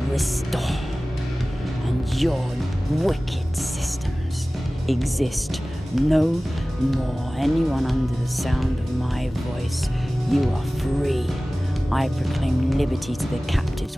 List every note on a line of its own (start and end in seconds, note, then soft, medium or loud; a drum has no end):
0.00 0.21 D2 medium
0.20 0.42 B1 medium
0.20 kick loud
0.20 ride loud
0.45 0.66 B1 medium
0.45 ride medium
0.68 0.90 G#1 medium
0.68 kick medium
0.68 snare loud
0.68 ride loud
0.92 1.14 B1 medium
0.92 ride medium
1.17 1.39 B1 medium
1.17 ride loud
1.41 1.62 B1 medium
1.41 kick medium
1.41 ride medium
1.65 2.08 B1 medium
1.65 snare medium
1.76 high tom medium
1.87 mid tom medium
2.00 floor tom medium
2.11 2.34 B1 medium
2.11 kick loud
2.11 crash loud
2.36 2.58 B1 medium
2.36 closed hi-hat medium
2.49 closed hi-hat medium
2.60 2.82 F#2 medium
2.60 snare loud
2.60 closed hi-hat medium
2.73 kick medium
2.84 3.06 B1 medium
2.84 closed hi-hat medium
2.97 closed hi-hat medium
3.09 3.31 B1 medium
3.09 kick loud
3.09 closed hi-hat medium
3.33 3.55 E2 medium
3.33 closed hi-hat medium
3.57 3.79 B1 medium
3.57 snare loud
3.57 closed hi-hat medium
3.81 4.03 B1 medium
3.81 closed hi-hat medium
3.93 closed hi-hat medium
4.05 4.27 E1 medium
4.05 kick loud
4.05 closed hi-hat medium
4.29 4.51 E1 medium
4.29 closed hi-hat medium
4.42 closed hi-hat medium
4.54 4.75 E1 medium
4.54 snare loud
4.54 closed hi-hat medium
4.66 kick medium
4.77 4.99 E1 medium
4.77 closed hi-hat medium
5.01 5.24 E1 medium
5.01 kick loud
5.01 closed hi-hat medium
5.25 5.47 G#1 medium
5.25 closed hi-hat medium
5.49 5.71 C#2 medium
5.49 snare loud
5.49 closed hi-hat medium
5.73 5.98 G1 medium
5.73 closed hi-hat medium
5.86 closed hi-hat medium
5.97 6.20 G#1 medium
5.97 kick loud
5.97 closed hi-hat medium
6.22 6.44 G#1 medium
6.22 closed hi-hat medium
6.34 closed hi-hat medium
6.45 6.68 D#2 medium
6.45 snare loud
6.45 closed hi-hat medium
6.58 kick medium
6.69 6.92 G#1 medium
6.69 closed hi-hat medium
6.81 closed hi-hat medium
6.93 7.16 G#1 medium
6.93 kick loud
6.93 closed hi-hat medium
7.17 7.41 C#2 medium
7.17 closed hi-hat medium
7.42 7.65 G#1 medium
7.42 snare medium
7.42 closed hi-hat medium
7.65 7.88 C#2 medium
7.65 closed hi-hat medium
7.77 closed hi-hat medium
7.89 8.12 B1 medium
7.89 kick loud
7.89 closed hi-hat medium
8.13 8.36 B1 medium
8.13 closed hi-hat medium
8.25 closed hi-hat medium
8.38 8.61 D#2 medium
8.38 snare medium
8.38 closed hi-hat medium
8.62 8.85 E1 medium
8.62 kick medium
8.62 closed hi-hat medium
8.87 9.09 E1 medium
8.87 closed hi-hat medium
9.11 9.33 G#1 medium
9.11 kick medium
9.11 closed hi-hat medium
9.35 9.57 C#2 medium
9.35 snare loud
9.35 closed hi-hat medium
9.59 9.85 E1 medium
9.59 closed hi-hat medium
9.71 closed hi-hat medium
9.83 10.05 B1 medium
9.83 kick loud
9.83 closed hi-hat medium
10.07 10.29 B1 medium
10.07 closed hi-hat medium
10.20 closed hi-hat medium
10.31 10.53 F#2 medium
10.31 snare loud
10.31 closed hi-hat medium
10.43 kick medium
10.55 10.77 B1 medium
10.55 closed hi-hat medium
10.67 closed hi-hat medium
10.80 11.01 B1 medium
10.80 kick loud
10.80 closed hi-hat medium
10.93 snare soft
11.04 11.26 E2 medium
11.04 closed hi-hat medium
11.28 11.49 B1 medium
11.28 snare loud
11.28 closed hi-hat medium
11.53 11.74 F#2 medium
11.53 closed hi-hat medium
11.64 closed hi-hat medium
11.76 11.98 E1 medium
11.76 kick loud
11.76 closed hi-hat medium
12.00 12.21 E1 medium
12.00 closed hi-hat medium
12.12 closed hi-hat medium
12.23 12.45 E1 medium
12.23 snare loud
12.23 closed hi-hat medium
12.36 kick medium
12.48 12.70 E1 medium
12.48 closed hi-hat medium
12.72 12.93 E1 medium
12.72 kick loud
12.72 closed hi-hat medium
12.86 snare soft
12.97 13.18 G#1 medium
12.97 closed hi-hat medium
13.20 13.42 C#2 medium
13.20 snare loud
13.20 closed hi-hat medium
13.43 13.66 E1 medium
13.43 closed hi-hat medium
13.56 closed hi-hat medium
13.67 13.86 G#1 loud
13.67 kick loud
13.67 closed hi-hat medium